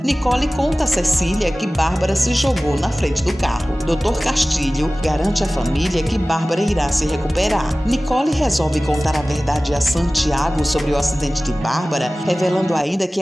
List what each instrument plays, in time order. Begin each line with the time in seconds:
Already playing: harp E3 G#3 C#4 E4
0.10 808-style bass D#1, harp D#4, string section D#4 C#5 F#5, kick, closed hi-hat
0.31 808-style bass D#1, harp C#4, kick, closed hi-hat
0.52 808-style bass D#2, harp D#3, closed hi-hat
0.62 808-style bass D#1
0.72 808-style bass D#1, harp D#4, kick, closed hi-hat
0.79 closed hi-hat
0.86 closed hi-hat
0.93 harp C#4, clap, closed hi-hat
1.13 808-style bass D#1, harp D#3, kick, closed hi-hat
1.34 closed hi-hat
1.54 harp C#4
1.75 808-style bass C#2, harp C#3, string section C#4 B4 E5, kick, closed hi-hat
1.96 closed hi-hat
2.16 harp B3, closed hi-hat
2.26 808-style bass B1
2.37 808-style bass C#2, harp C#3, closed hi-hat, open hi-hat
2.43 808-style bass C#2, kick, closed hi-hat
2.50 closed hi-hat
2.57 harp C#4, clap, closed hi-hat
2.78 808-style bass G#2, harp B3, kick, closed hi-hat
2.98 808-style bass C#2, harp C#3, kick, closed hi-hat
3.19 808-style bass C#2, kick
3.29 clap
3.39 808-style bass D#1, string section D#4 C#5 F#5, harp D#4, kick, closed hi-hat
3.60 808-style bass D#1, harp C#4, kick, closed hi-hat
3.80 harp D#3, closed hi-hat
4.01 808-style bass D#1, harp D#4, kick, closed hi-hat
4.08 closed hi-hat
4.15 closed hi-hat
4.21 harp C#4, clap, closed hi-hat
4.42 808-style bass D#1, harp D#3, kick, closed hi-hat
4.63 closed hi-hat
4.83 harp C#4
5.03 808-style bass E1, harp E3, string section E4 G#4, kick, closed hi-hat
5.25 closed hi-hat
5.45 harp G#3, closed hi-hat
5.55 808-style bass D#1
5.65 harp E3, closed hi-hat
5.76 808-style bass E1, kick
5.86 harp E4, clap, closed hi-hat
6.06 808-style bass E2, harp G#3, kick, closed hi-hat
6.27 harp E3
6.68 808-style bass D#1, harp D#4, string section D#4 C#5, kick, closed hi-hat
6.89 808-style bass D#1, harp C#4, kick, closed hi-hat
7.09 808-style bass D#2, harp D#3, closed hi-hat
7.20 808-style bass D#1
7.30 808-style bass D#1, harp D#4, kick, closed hi-hat
7.37 closed hi-hat
7.43 closed hi-hat
7.50 harp C#4, clap, closed hi-hat
7.71 808-style bass D#1, harp D#3, kick, closed hi-hat
7.91 closed hi-hat
8.12 harp C#4
8.32 808-style bass C#2, harp C#3, string section C#4 B4 E5, kick, closed hi-hat
8.53 closed hi-hat
8.74 harp B3, closed hi-hat
8.84 808-style bass B1
8.94 808-style bass C#2, harp C#3, closed hi-hat, open hi-hat
9.01 808-style bass C#2, kick, closed hi-hat
9.08 closed hi-hat
9.14 harp C#4, clap, closed hi-hat
9.35 808-style bass G#2, harp B3, kick, closed hi-hat
9.56 808-style bass C#2, harp C#3, kick, closed hi-hat
9.76 808-style bass C#2, kick
9.87 clap
9.97 808-style bass D#1, harp D#4, string section D#4 C#5 F#5, kick, closed hi-hat
10.17 808-style bass D#1, harp C#4, kick, closed hi-hat
10.38 harp D#3, closed hi-hat
10.58 808-style bass D#1, harp D#4, kick, closed hi-hat
10.65 closed hi-hat
10.72 closed hi-hat
10.79 harp C#4, clap, closed hi-hat
11.00 808-style bass D#1, harp D#3, kick, closed hi-hat
11.20 closed hi-hat
11.41 harp C#4
11.61 harp E3, string section E4 G#4 F#5
12.02 harp G#3
12.23 harp E3
12.44 harp E4
12.64 harp G#3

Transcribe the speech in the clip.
Nicole conta a Cecília que Bárbara se jogou na frente do carro. Doutor Castilho garante à família que Bárbara irá se recuperar Nicole resolve contar a verdade a Santiago sobre o acidente de Bárbara, revelando ainda que